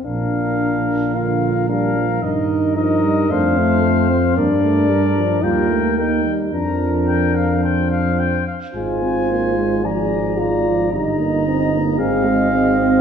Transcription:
X:1
M:4/4
L:1/8
Q:1/4=111
K:Bb
V:1 name="Trumpet"
f4 f2 f2 | e2 e2 f4 | d4 g2 g z | b2 g f g f g f |
[K:Fdor] a4 b2 b2 | b4 f4 |]
V:2 name="Flugelhorn"
B4 B2 B2 | B2 B2 c4 | B4 B2 B z | B4 c3 z |
[K:Fdor] c4 d2 d2 | e4 e4 |]
V:3 name="French horn"
D4 F2 D2 | E2 E2 D A,2 C | D4 F z E2 | D6- D z |
[K:Fdor] F4 A2 F2 | E4 A A,2 C |]
V:4 name="Trombone" clef=bass
z4 D,2 G, F, | E,2 F, G, A,2 C2 | B, A, G, F, G, A, B, G, | F,6- F, z |
[K:Fdor] A, C B, A, F,2 A, F, | G, B, C B, C2 C2 |]
V:5 name="Tuba" clef=bass
B,,,8 | G,,4 F,,4 | G,,4 E,,3 z | F,,6- F,, z |
[K:Fdor] A,,,8 | G,,,4 A,,,4 |]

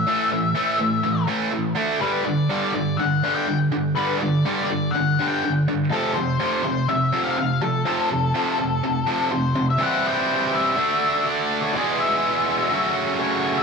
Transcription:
X:1
M:4/4
L:1/16
Q:1/4=123
K:Glyd
V:1 name="Lead electric guitar"
e8- e2 z6 | B2 d4 d2 f3 g2 z3 | B2 d4 d2 f3 g2 z3 | A2 =c4 c2 e3 =f f2 A2- |
A12 =c3 e | f2 g4 e6 d3 c | d2 e8 z2 c3 e |]
V:2 name="Distorted electric guitar" clef=bass
[A,,E,A,]2 [A,,E,]2 [A,,E,A,]2 [A,,E,]2 [A,,E,]2 [A,,E,A,]2 [A,,E,]2 [D,A,D]2 | [G,,D,G,]2 [G,,D,]2 [G,,D,G,]2 [G,,D,]2 [G,,D,]2 [G,,D,G,]2 [G,,D,]2 [G,,D,]2 | [G,,D,G,]2 [G,,D,]2 [G,,D,G,]2 [G,,D,]2 [G,,D,]2 [G,,D,G,]2 [G,,D,]2 [G,,D,]2 | [=F,,=C,=F,]2 [F,,C,]2 [F,,C,F,]2 [F,,C,]2 [F,,C,]2 [F,,C,F,]2 [F,,C,]2 [F,,C,]2 |
[=F,,=C,=F,]2 [F,,C,]2 [F,,C,F,]2 [F,,C,]2 [F,,C,]2 [F,,C,F,]2 [F,,C,]2 [F,,C,]2 | [=C,E,G,=CE]8 [D,A,DF]8 | [E,,B,,E,^G,B,^G]8 [F,,C,F,A,CF]8 |]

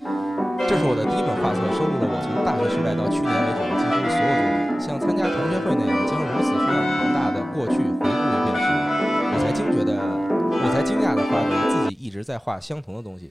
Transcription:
X:1
M:4/4
L:1/8
Q:"Swing" 1/4=181
K:G
V:1 name="Saxophone section"
z3 [G,DFc]2 z [G,DFB] [F,B,DA] | [E,A,CG]4 [^D,A,B,F]3 [G,=DEB]- | [K:Em] [G,DEB]2 z [B,EGd]2 [A,DFc] [B,EGd] [DGBe] | [D^GB=f]4 z3 [=G,CEB]- |
[G,CEB]2 z [CGBd]2 [G,B,Ec] [CGBd] [CGBe] | [EAcf]4 z4 | [B,EAd]3 [EBdf]2 [DABe]2 [B,EAd] | [A,D=Fc]2 z4 z [A,EGB]- |
[A,EGB]2 z [A,EGd] [A,EGc] [A,EGB]2 [F,CEA] |]
V:2 name="Upright piano"
G,,2 [G,B,F] z D,,2 [G,B,F] z | F,,2 [F,A,E] z [B,,,^D,]2 [G,A,B,^D] z | [K:Em] [E,,E,]2 [G,DE] z B,,,2 [G,DE] z | E,,2 [=F,^G,DE] z B,,,2 [F,G,DE] z |
[A,,,A,,]2 [G,A,B,CD] z E,,,2 [G,A,B,CD] z | [D,,F,]2 [F,B,CDE] z A,,,2 [F,B,CDE] z | [G,,B,]2 [G,A,B,E] z D,,2 [G,A,B,E] z | D,,2 [=F,CD] z G,,2 [F,G,A,B,E] z |
C,,2 [A,CDE] z G,,,2 [A,CDE] z |]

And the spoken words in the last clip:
这是我的第一本画册，收录了我从大学时代到去年为止的几乎所有作品。像参加同学会那样，将如此数量庞大的过去回顾一遍时，我才惊觉的，我才惊讶的发觉自己一直在画相同的东西。